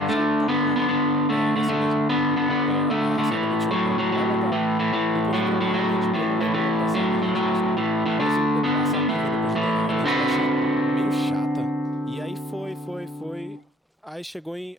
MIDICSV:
0, 0, Header, 1, 2, 480
1, 0, Start_track
1, 0, Tempo, 404313
1, 90, Time_signature, 4, 2, 24, 8
1, 8250, Tempo, 421941
1, 10170, Tempo, 470958
1, 11610, Tempo, 502513
1, 15886, End_track
2, 0, Start_track
2, 0, Title_t, "Clean electric guitar"
2, 0, Program_c, 0, 27
2, 104, Note_on_c, 0, 50, 74
2, 109, Note_on_c, 0, 57, 88
2, 546, Note_off_c, 0, 50, 0
2, 549, Note_off_c, 0, 57, 0
2, 574, Note_on_c, 0, 50, 87
2, 577, Note_on_c, 0, 59, 91
2, 864, Note_off_c, 0, 50, 0
2, 865, Note_off_c, 0, 59, 0
2, 900, Note_on_c, 0, 50, 79
2, 902, Note_on_c, 0, 59, 88
2, 1033, Note_off_c, 0, 50, 0
2, 1040, Note_off_c, 0, 59, 0
2, 1047, Note_on_c, 0, 50, 84
2, 1052, Note_on_c, 0, 59, 84
2, 1498, Note_off_c, 0, 50, 0
2, 1501, Note_off_c, 0, 59, 0
2, 1532, Note_on_c, 0, 50, 73
2, 1538, Note_on_c, 0, 57, 89
2, 1823, Note_off_c, 0, 50, 0
2, 1826, Note_off_c, 0, 57, 0
2, 1845, Note_on_c, 0, 50, 68
2, 1853, Note_on_c, 0, 57, 75
2, 1986, Note_off_c, 0, 50, 0
2, 1992, Note_off_c, 0, 57, 0
2, 2001, Note_on_c, 0, 50, 73
2, 2006, Note_on_c, 0, 57, 88
2, 2456, Note_off_c, 0, 50, 0
2, 2458, Note_off_c, 0, 57, 0
2, 2486, Note_on_c, 0, 50, 86
2, 2486, Note_on_c, 0, 59, 94
2, 2780, Note_off_c, 0, 50, 0
2, 2781, Note_off_c, 0, 59, 0
2, 2805, Note_on_c, 0, 50, 74
2, 2809, Note_on_c, 0, 59, 82
2, 2947, Note_off_c, 0, 50, 0
2, 2954, Note_off_c, 0, 59, 0
2, 2961, Note_on_c, 0, 50, 76
2, 2969, Note_on_c, 0, 59, 88
2, 3416, Note_off_c, 0, 50, 0
2, 3420, Note_off_c, 0, 59, 0
2, 3444, Note_on_c, 0, 50, 70
2, 3452, Note_on_c, 0, 57, 74
2, 3739, Note_off_c, 0, 50, 0
2, 3743, Note_off_c, 0, 57, 0
2, 3774, Note_on_c, 0, 50, 69
2, 3780, Note_on_c, 0, 57, 77
2, 3916, Note_off_c, 0, 50, 0
2, 3920, Note_off_c, 0, 57, 0
2, 3930, Note_on_c, 0, 45, 77
2, 3937, Note_on_c, 0, 52, 85
2, 4380, Note_off_c, 0, 45, 0
2, 4384, Note_off_c, 0, 52, 0
2, 4403, Note_on_c, 0, 45, 85
2, 4405, Note_on_c, 0, 54, 85
2, 4699, Note_off_c, 0, 45, 0
2, 4699, Note_off_c, 0, 54, 0
2, 4725, Note_on_c, 0, 45, 71
2, 4730, Note_on_c, 0, 54, 86
2, 4872, Note_off_c, 0, 45, 0
2, 4874, Note_off_c, 0, 54, 0
2, 4886, Note_on_c, 0, 45, 77
2, 4893, Note_on_c, 0, 54, 84
2, 5338, Note_off_c, 0, 45, 0
2, 5341, Note_off_c, 0, 54, 0
2, 5365, Note_on_c, 0, 45, 75
2, 5370, Note_on_c, 0, 52, 81
2, 5659, Note_off_c, 0, 45, 0
2, 5662, Note_off_c, 0, 52, 0
2, 5689, Note_on_c, 0, 45, 75
2, 5694, Note_on_c, 0, 52, 83
2, 5833, Note_off_c, 0, 45, 0
2, 5836, Note_off_c, 0, 52, 0
2, 5850, Note_on_c, 0, 45, 75
2, 5856, Note_on_c, 0, 52, 94
2, 6299, Note_off_c, 0, 45, 0
2, 6302, Note_off_c, 0, 52, 0
2, 6326, Note_on_c, 0, 45, 77
2, 6332, Note_on_c, 0, 54, 99
2, 6619, Note_off_c, 0, 45, 0
2, 6621, Note_off_c, 0, 54, 0
2, 6653, Note_on_c, 0, 45, 74
2, 6658, Note_on_c, 0, 54, 83
2, 6791, Note_off_c, 0, 45, 0
2, 6797, Note_off_c, 0, 54, 0
2, 6805, Note_on_c, 0, 45, 72
2, 6815, Note_on_c, 0, 54, 92
2, 7255, Note_off_c, 0, 45, 0
2, 7260, Note_off_c, 0, 54, 0
2, 7285, Note_on_c, 0, 45, 76
2, 7296, Note_on_c, 0, 52, 82
2, 7577, Note_off_c, 0, 45, 0
2, 7582, Note_off_c, 0, 52, 0
2, 7604, Note_on_c, 0, 45, 80
2, 7610, Note_on_c, 0, 52, 80
2, 7748, Note_off_c, 0, 45, 0
2, 7751, Note_off_c, 0, 52, 0
2, 7762, Note_on_c, 0, 45, 73
2, 7769, Note_on_c, 0, 52, 91
2, 8213, Note_off_c, 0, 45, 0
2, 8217, Note_off_c, 0, 52, 0
2, 8242, Note_on_c, 0, 45, 84
2, 8251, Note_on_c, 0, 54, 102
2, 8526, Note_off_c, 0, 45, 0
2, 8530, Note_off_c, 0, 54, 0
2, 8556, Note_on_c, 0, 45, 77
2, 8564, Note_on_c, 0, 54, 80
2, 8692, Note_off_c, 0, 45, 0
2, 8695, Note_off_c, 0, 54, 0
2, 8705, Note_on_c, 0, 45, 78
2, 8709, Note_on_c, 0, 54, 91
2, 9151, Note_off_c, 0, 45, 0
2, 9153, Note_off_c, 0, 54, 0
2, 9183, Note_on_c, 0, 45, 74
2, 9186, Note_on_c, 0, 52, 85
2, 9476, Note_off_c, 0, 45, 0
2, 9478, Note_off_c, 0, 52, 0
2, 9509, Note_on_c, 0, 45, 72
2, 9516, Note_on_c, 0, 52, 84
2, 9653, Note_off_c, 0, 45, 0
2, 9657, Note_off_c, 0, 52, 0
2, 9671, Note_on_c, 0, 50, 88
2, 9673, Note_on_c, 0, 57, 88
2, 10135, Note_off_c, 0, 50, 0
2, 10136, Note_off_c, 0, 57, 0
2, 10168, Note_on_c, 0, 50, 78
2, 10174, Note_on_c, 0, 59, 82
2, 10445, Note_off_c, 0, 50, 0
2, 10448, Note_off_c, 0, 59, 0
2, 10472, Note_on_c, 0, 50, 79
2, 10475, Note_on_c, 0, 59, 77
2, 10611, Note_off_c, 0, 50, 0
2, 10613, Note_off_c, 0, 59, 0
2, 10625, Note_on_c, 0, 45, 72
2, 10633, Note_on_c, 0, 52, 87
2, 11074, Note_off_c, 0, 45, 0
2, 11078, Note_off_c, 0, 52, 0
2, 11104, Note_on_c, 0, 45, 78
2, 11109, Note_on_c, 0, 52, 85
2, 11406, Note_off_c, 0, 45, 0
2, 11408, Note_off_c, 0, 52, 0
2, 11448, Note_on_c, 0, 45, 71
2, 11450, Note_on_c, 0, 52, 70
2, 11594, Note_off_c, 0, 45, 0
2, 11595, Note_off_c, 0, 52, 0
2, 11602, Note_on_c, 0, 50, 87
2, 11615, Note_on_c, 0, 60, 101
2, 11628, Note_on_c, 0, 66, 97
2, 11639, Note_on_c, 0, 71, 91
2, 14945, Note_off_c, 0, 50, 0
2, 14958, Note_off_c, 0, 60, 0
2, 14971, Note_off_c, 0, 66, 0
2, 14982, Note_off_c, 0, 71, 0
2, 15886, End_track
0, 0, End_of_file